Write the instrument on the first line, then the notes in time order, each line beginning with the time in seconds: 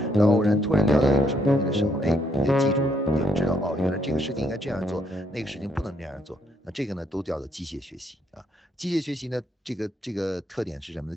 tuba
0.15 G#2
0.44 G#2
0.73 G#1
0.88 D2
1.01 C#2
1.46 C#3
1.75 G#2
2.04 E2
2.34 C#2
2.48 C#3
2.77 C#3
3.06 D#2
3.21 G1
3.35 F#1
3.79 F#2
4.08 D#2
4.37 C#2
4.67 F#1
4.81 F#2
5.10 F#2
5.40 G#1
5.54 E2
5.69 D#2
6.13 D#3
6.41 A#2
7.00 D#2
7.14 D#3
7.43 D#3
7.72 D#2
7.86 E2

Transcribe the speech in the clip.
然后偶然突然聊到一个什么东西的时候，哎，你就记住了，你就知道哦，原来这个事情应该这样做，那个事情不能那样做。那这个呢都叫做机械学习啊。机械学习呢，这个这个特点是什么呢？